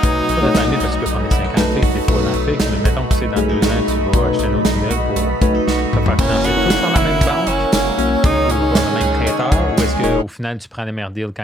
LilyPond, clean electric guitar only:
\new Staff \with { instrumentName = "Clean electric guitar" } { \time 4/4 \key b \mixolydian \tempo 4 = 117 fis8 a8 dis'8 fis'8 dis'8 e'16 fis'16 dis'8 fis'8 | fis8 a8 dis'8 fis'8 a8 cis'16 dis'16 fis'8 a8 | fis8 a8 dis'8 fis'8 a8 cis'16 dis'16 fis'8 a8 | e8 cis'8 ais8 fis'8 cis'8 fis'8 ais8 cis'8 |
dis8 cis'8 gis8 gis'8 cis'8 gis'8 gis8 cis'8 | }